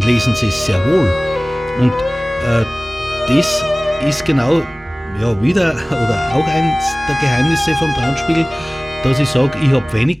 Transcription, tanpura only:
0.00 2.35 D#2 soft
0.00 0.50 A#2 soft
0.00 1.12 D#3 soft
0.51 2.98 A#2 soft
1.12 1.74 D#3 soft
1.74 3.61 D#3 soft
2.36 4.84 D#2 soft
2.99 5.46 A#2 soft
3.61 4.22 D#3 soft
4.22 6.08 D#3 soft
4.85 7.33 D#2 medium
5.46 7.96 A#2 soft
6.08 6.71 D#3 medium
6.71 8.58 D#3 soft
7.33 9.81 D#2 soft
7.96 10.05 A#2 soft
8.58 9.21 D#3 soft
9.21 10.05 D#3 soft
9.82 10.05 D#2 soft

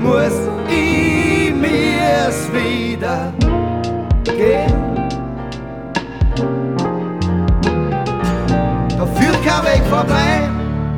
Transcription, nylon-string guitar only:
3.42 4.04 F4 medium
4.04 4.27 D#4 medium
4.27 4.51 A#4 medium
4.54 4.95 G4 medium
4.96 6.34 G4 medium
7.65 7.89 G#4 medium
7.92 8.06 G4 medium
8.07 8.50 G#4 medium
8.51 9.14 G4 loud
9.16 9.33 G4 loud
9.33 10.13 C5 loud

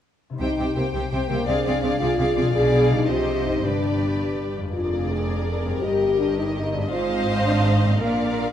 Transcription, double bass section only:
0.40 0.47 C2 soft
0.58 0.65 C2 soft
0.76 0.83 C2 soft
0.94 1.01 C2 soft
1.12 1.19 C2 soft
1.29 1.37 C2 soft
1.48 1.55 C2 soft
1.65 1.72 C2 soft
1.82 1.90 C2 soft
2.00 2.07 C2 soft
2.17 2.25 C2 soft
2.35 2.43 C2 soft
2.54 3.04 B1 soft
3.08 3.62 C2 soft
3.63 4.56 G1 soft
4.74 5.80 F1 soft
5.84 6.89 G1 soft
6.92 7.99 G#1 medium
8.02 8.52 A#1 soft

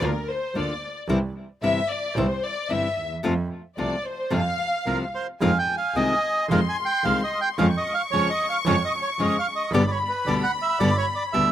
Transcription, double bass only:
0.00 0.23 D2 medium
0.54 0.77 D2 medium
1.08 1.31 C2 loud
1.62 1.85 G1 medium
2.15 2.38 C2 loud
2.69 2.92 G1 medium
2.96 3.23 D#2 medium
3.23 3.46 F2 medium
3.77 4.00 C2 medium
4.31 4.54 F2 medium
4.86 5.09 C2 medium
5.41 5.64 F2 loud
5.94 6.18 C2 medium
6.49 6.72 F2 loud
7.03 7.26 C2 medium
7.57 7.80 F2 loud
8.11 8.34 F2 medium
8.65 8.88 F2 loud
9.18 9.41 F2 medium
9.71 9.94 G1 loud
10.25 10.48 D2 medium
10.79 11.02 G1 loud
11.34 11.52 D2 medium

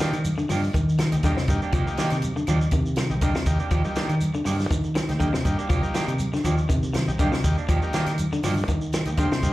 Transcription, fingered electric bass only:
0.13 0.32 D#3 medium
0.50 0.69 G2 medium
0.74 1.14 D#3 medium
1.12 1.31 D#2 medium
1.48 1.58 G2 medium
1.73 1.83 C2 medium
1.98 muted fingered electric bass stroke soft
2.12 2.31 C3 medium
2.48 2.67 D#2 medium
2.72 3.11 C3 loud
3.10 3.29 C2 medium
3.46 3.57 D#2 medium
3.71 3.82 D#2 medium
3.97 muted fingered electric bass stroke soft
4.09 4.29 D#3 medium
4.46 4.65 G2 medium
4.71 5.10 D#3 medium
5.09 5.28 D#2 medium
5.45 5.55 G2 medium
5.70 5.80 C2 medium
5.95 muted fingered electric bass stroke soft
6.08 6.27 C3 medium
6.44 6.64 D#2 medium
6.70 7.09 C3 medium
7.07 7.27 C2 medium
7.44 7.54 D#2 medium
7.69 7.79 D#2 medium
7.94 muted fingered electric bass stroke soft
8.06 8.26 D#3 medium
8.43 8.62 G2 medium
8.68 9.07 D#3 loud
9.06 9.25 D#2 medium
9.43 9.52 G2 medium

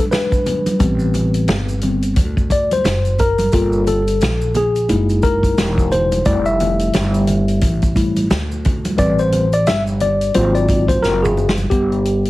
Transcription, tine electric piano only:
0.00 0.75 F#3 medium
0.00 0.76 G#3 soft
0.00 0.76 D4 medium
0.11 1.78 B4 medium
0.79 1.78 G3 medium
0.79 1.78 B3 soft
0.79 1.78 C4 medium
1.82 2.13 G3 soft
1.82 2.13 B3 soft
1.82 2.13 C4 medium
2.52 2.70 D5 medium
2.73 3.21 C5 medium
3.20 3.83 A#4 medium
3.53 4.01 A#3 soft
3.53 4.01 F4 medium
3.53 3.86 A4 medium
3.88 4.57 A4 medium
4.57 5.26 G#4 medium
4.89 6.21 G#3 medium
4.89 6.21 A#3 soft
4.89 6.22 D#4 medium
4.89 6.22 E4 medium
5.23 5.93 A#4 medium
5.92 6.27 C5 medium
6.25 7.94 G3 medium
6.25 7.94 A3 soft
6.25 7.95 E4 medium
6.25 6.45 D5 loud
6.46 8.12 E5 medium
7.95 8.26 G3 soft
7.95 8.26 A3 soft
7.95 8.27 E4 medium
8.97 9.45 G3 medium
8.97 9.46 C4 medium
8.97 9.46 B4 medium
8.97 9.19 D5 loud
9.19 9.54 C5 medium
9.54 9.67 D5 loud
9.67 9.82 E5 loud
10.02 10.36 D5 medium
10.35 11.33 F#3 medium
10.35 11.33 A#3 soft
10.35 11.33 C4 medium
10.35 11.33 F4 medium
10.35 10.56 C5 medium
10.55 10.86 D5 medium
10.88 11.03 C5 medium
11.02 11.24 A#4 medium
11.23 11.55 G#4 medium
11.70 12.30 B3 medium
11.70 12.30 G4 medium

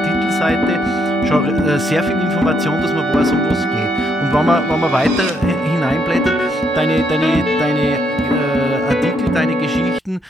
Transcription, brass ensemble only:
0.00 1.43 E4 medium
0.00 1.43 G4 medium
0.00 1.43 D5 medium
0.00 1.43 F#5 medium
1.46 5.13 E4 medium
1.46 5.13 G4 medium
1.46 5.13 D5 medium
1.46 5.13 F#5 medium
5.30 9.11 B3 medium
5.30 9.11 D4 medium
5.30 9.11 A4 medium
5.30 9.11 C#5 medium
9.14 9.98 B3 medium
9.14 9.98 D4 medium
9.14 9.98 A4 medium
9.14 9.98 C#5 medium

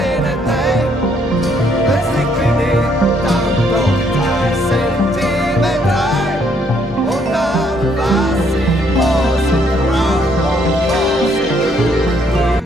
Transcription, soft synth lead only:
0.18 1.04 C5 medium
1.03 1.32 A#4 medium
1.31 1.61 C5 medium
1.59 2.44 E5 loud
2.44 3.03 D5 loud
3.01 3.30 C5 medium
3.29 3.59 A#4 medium
3.57 3.85 C5 loud
3.86 4.72 C5 loud
4.71 5.83 D5 loud
5.84 6.42 G5 loud
6.41 6.97 C5 loud

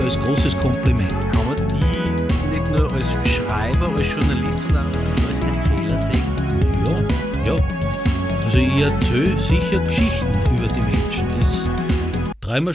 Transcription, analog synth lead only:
0.00 1.09 C#5 loud
1.09 1.77 A4 loud
1.81 2.31 B4 loud
2.29 2.79 C#5 loud
2.77 3.73 B4 loud
3.73 5.13 G#4 loud
5.41 6.15 E4 loud
6.13 6.63 F#4 loud
6.61 7.09 G#4 loud
7.09 7.32 B4 loud
7.33 8.79 C#5 loud
8.77 9.51 A4 loud
9.49 9.97 B4 loud
9.98 10.23 C#5 loud
10.22 10.47 B4 loud
10.46 11.17 G#4 loud
11.18 12.15 F#4 loud
12.14 12.32 G#4 medium

